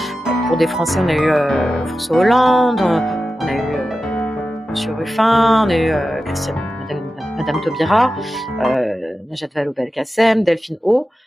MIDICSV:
0, 0, Header, 1, 2, 480
1, 0, Start_track
1, 0, Key_signature, 1, "major"
1, 0, Tempo, 632911
1, 197, Time_signature, 2, 2, 24, 8
1, 6632, End_track
2, 0, Start_track
2, 0, Title_t, "Grand piano"
2, 0, Program_c, 0, 0
2, 0, Note_on_c, 0, 55, 62
2, 0, Note_on_c, 0, 59, 53
2, 0, Note_on_c, 0, 62, 60
2, 0, Note_on_c, 0, 84, 111
2, 90, Note_off_c, 0, 55, 0
2, 93, Note_off_c, 0, 59, 0
2, 94, Note_off_c, 0, 62, 0
2, 147, Note_off_c, 0, 84, 0
2, 192, Note_on_c, 0, 83, 114
2, 196, Note_on_c, 0, 35, 89
2, 196, Note_on_c, 0, 47, 100
2, 326, Note_off_c, 0, 83, 0
2, 326, Note_on_c, 0, 81, 90
2, 399, Note_off_c, 0, 47, 0
2, 400, Note_off_c, 0, 35, 0
2, 439, Note_on_c, 0, 54, 66
2, 442, Note_on_c, 0, 59, 56
2, 444, Note_on_c, 0, 63, 64
2, 518, Note_off_c, 0, 81, 0
2, 559, Note_on_c, 0, 83, 103
2, 569, Note_off_c, 0, 54, 0
2, 572, Note_off_c, 0, 59, 0
2, 573, Note_off_c, 0, 63, 0
2, 664, Note_on_c, 0, 30, 89
2, 668, Note_on_c, 0, 42, 86
2, 872, Note_off_c, 0, 30, 0
2, 874, Note_off_c, 0, 42, 0
2, 892, Note_off_c, 0, 83, 0
2, 897, Note_on_c, 0, 87, 113
2, 900, Note_on_c, 0, 54, 61
2, 908, Note_on_c, 0, 59, 51
2, 908, Note_on_c, 0, 63, 57
2, 1019, Note_off_c, 0, 87, 0
2, 1031, Note_on_c, 0, 87, 89
2, 1035, Note_off_c, 0, 54, 0
2, 1041, Note_off_c, 0, 59, 0
2, 1041, Note_off_c, 0, 63, 0
2, 1130, Note_on_c, 0, 40, 99
2, 1131, Note_on_c, 0, 28, 86
2, 1146, Note_off_c, 0, 87, 0
2, 1343, Note_off_c, 0, 28, 0
2, 1343, Note_off_c, 0, 40, 0
2, 1389, Note_on_c, 0, 52, 58
2, 1389, Note_on_c, 0, 59, 58
2, 1392, Note_on_c, 0, 62, 57
2, 1521, Note_off_c, 0, 52, 0
2, 1521, Note_off_c, 0, 59, 0
2, 1523, Note_off_c, 0, 62, 0
2, 1615, Note_on_c, 0, 47, 75
2, 1617, Note_on_c, 0, 78, 103
2, 1622, Note_on_c, 0, 35, 78
2, 1753, Note_on_c, 0, 80, 83
2, 1755, Note_off_c, 0, 78, 0
2, 1825, Note_off_c, 0, 47, 0
2, 1829, Note_off_c, 0, 35, 0
2, 1865, Note_off_c, 0, 80, 0
2, 1865, Note_on_c, 0, 81, 101
2, 1869, Note_on_c, 0, 52, 52
2, 1874, Note_on_c, 0, 59, 49
2, 1875, Note_on_c, 0, 62, 54
2, 2001, Note_off_c, 0, 52, 0
2, 2004, Note_off_c, 0, 59, 0
2, 2005, Note_off_c, 0, 62, 0
2, 2095, Note_off_c, 0, 81, 0
2, 2102, Note_on_c, 0, 33, 77
2, 2103, Note_on_c, 0, 45, 89
2, 2105, Note_on_c, 0, 79, 103
2, 2225, Note_on_c, 0, 78, 90
2, 2238, Note_off_c, 0, 79, 0
2, 2309, Note_off_c, 0, 33, 0
2, 2310, Note_off_c, 0, 45, 0
2, 2349, Note_on_c, 0, 52, 53
2, 2352, Note_on_c, 0, 57, 60
2, 2359, Note_on_c, 0, 61, 56
2, 2481, Note_off_c, 0, 52, 0
2, 2483, Note_off_c, 0, 57, 0
2, 2488, Note_off_c, 0, 61, 0
2, 2510, Note_off_c, 0, 78, 0
2, 2582, Note_on_c, 0, 79, 97
2, 2583, Note_on_c, 0, 28, 74
2, 2585, Note_on_c, 0, 40, 70
2, 2717, Note_off_c, 0, 79, 0
2, 2718, Note_on_c, 0, 76, 82
2, 2790, Note_off_c, 0, 28, 0
2, 2791, Note_off_c, 0, 40, 0
2, 2828, Note_off_c, 0, 76, 0
2, 2831, Note_on_c, 0, 74, 81
2, 2838, Note_on_c, 0, 52, 45
2, 2841, Note_on_c, 0, 57, 48
2, 2841, Note_on_c, 0, 61, 53
2, 2962, Note_off_c, 0, 74, 0
2, 2962, Note_on_c, 0, 76, 77
2, 2968, Note_off_c, 0, 52, 0
2, 2970, Note_off_c, 0, 57, 0
2, 2970, Note_off_c, 0, 61, 0
2, 3053, Note_on_c, 0, 50, 67
2, 3057, Note_on_c, 0, 78, 85
2, 3058, Note_on_c, 0, 38, 75
2, 3070, Note_off_c, 0, 76, 0
2, 3266, Note_off_c, 0, 50, 0
2, 3268, Note_off_c, 0, 38, 0
2, 3306, Note_on_c, 0, 50, 47
2, 3312, Note_on_c, 0, 57, 53
2, 3312, Note_on_c, 0, 62, 58
2, 3440, Note_off_c, 0, 50, 0
2, 3444, Note_off_c, 0, 57, 0
2, 3445, Note_off_c, 0, 62, 0
2, 3550, Note_on_c, 0, 45, 68
2, 3552, Note_on_c, 0, 33, 68
2, 3756, Note_off_c, 0, 45, 0
2, 3757, Note_off_c, 0, 33, 0
2, 3791, Note_on_c, 0, 50, 49
2, 3797, Note_on_c, 0, 57, 49
2, 3797, Note_on_c, 0, 62, 55
2, 3924, Note_off_c, 0, 50, 0
2, 3928, Note_off_c, 0, 57, 0
2, 3929, Note_off_c, 0, 62, 0
2, 4028, Note_on_c, 0, 38, 79
2, 4032, Note_on_c, 0, 50, 68
2, 4236, Note_off_c, 0, 38, 0
2, 4238, Note_off_c, 0, 50, 0
2, 4270, Note_on_c, 0, 40, 77
2, 4273, Note_on_c, 0, 28, 71
2, 4453, Note_off_c, 0, 40, 0
2, 4454, Note_off_c, 0, 28, 0
2, 4479, Note_off_c, 0, 78, 0
2, 4500, Note_on_c, 0, 31, 66
2, 4503, Note_on_c, 0, 43, 67
2, 4687, Note_off_c, 0, 31, 0
2, 4689, Note_off_c, 0, 43, 0
2, 4746, Note_on_c, 0, 30, 74
2, 4749, Note_on_c, 0, 42, 75
2, 4930, Note_off_c, 0, 30, 0
2, 4933, Note_off_c, 0, 42, 0
2, 4976, Note_on_c, 0, 43, 77
2, 5189, Note_off_c, 0, 43, 0
2, 5236, Note_on_c, 0, 50, 51
2, 5239, Note_on_c, 0, 55, 45
2, 5240, Note_on_c, 0, 62, 50
2, 5368, Note_off_c, 0, 50, 0
2, 5371, Note_off_c, 0, 55, 0
2, 5371, Note_off_c, 0, 62, 0
2, 5462, Note_on_c, 0, 79, 79
2, 5470, Note_on_c, 0, 38, 60
2, 5601, Note_off_c, 0, 79, 0
2, 5610, Note_on_c, 0, 83, 80
2, 5677, Note_off_c, 0, 38, 0
2, 5717, Note_off_c, 0, 83, 0
2, 5720, Note_on_c, 0, 84, 84
2, 5722, Note_on_c, 0, 50, 49
2, 5726, Note_on_c, 0, 62, 48
2, 5727, Note_on_c, 0, 55, 50
2, 5844, Note_on_c, 0, 83, 81
2, 5849, Note_off_c, 0, 84, 0
2, 5852, Note_off_c, 0, 50, 0
2, 5855, Note_off_c, 0, 55, 0
2, 5855, Note_off_c, 0, 62, 0
2, 5956, Note_on_c, 0, 43, 73
2, 6037, Note_off_c, 0, 83, 0
2, 6083, Note_on_c, 0, 81, 74
2, 6160, Note_off_c, 0, 43, 0
2, 6190, Note_on_c, 0, 50, 46
2, 6192, Note_on_c, 0, 62, 52
2, 6199, Note_on_c, 0, 55, 48
2, 6312, Note_off_c, 0, 81, 0
2, 6320, Note_on_c, 0, 83, 85
2, 6324, Note_off_c, 0, 50, 0
2, 6325, Note_off_c, 0, 62, 0
2, 6330, Note_off_c, 0, 55, 0
2, 6428, Note_on_c, 0, 38, 64
2, 6514, Note_off_c, 0, 83, 0
2, 6556, Note_on_c, 0, 84, 85
2, 6632, Note_off_c, 0, 38, 0
2, 6632, Note_off_c, 0, 84, 0
2, 6632, End_track
0, 0, End_of_file